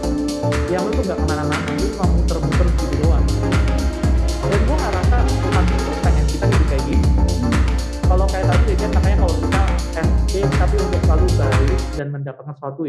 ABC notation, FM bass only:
X:1
M:4/4
L:1/16
Q:"Swing 16ths" 1/4=120
K:Bb
V:1 name="FM bass" clef=bass
B,,, z2 B,, D,, z2 D,, z D,, F,,3 z B,,, z | _D,, z2 _D, F,, z2 F,, z F,, _A,,3 z D,, z | _D,, z2 _D, F,, z2 F,, z F,, _A,,3 z3 | B,,, z2 B,, D,, z2 D,, z D,, F,,3 z3 |
B,,, z2 B,, D,, z2 D,, z D,, F,,3 z3 | _D,, z2 _D, F,, z2 F,, z F,, _A,,3 z3 |]